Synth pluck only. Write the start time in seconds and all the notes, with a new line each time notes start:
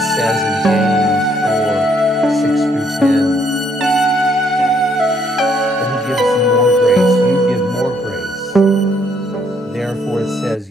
Already playing: F#3 E5
0.65 G3 C#5
2.23 D4
3.02 C#4
3.81 A5
5.38 G5
6.18 B5
6.96 F#3
8.55 G3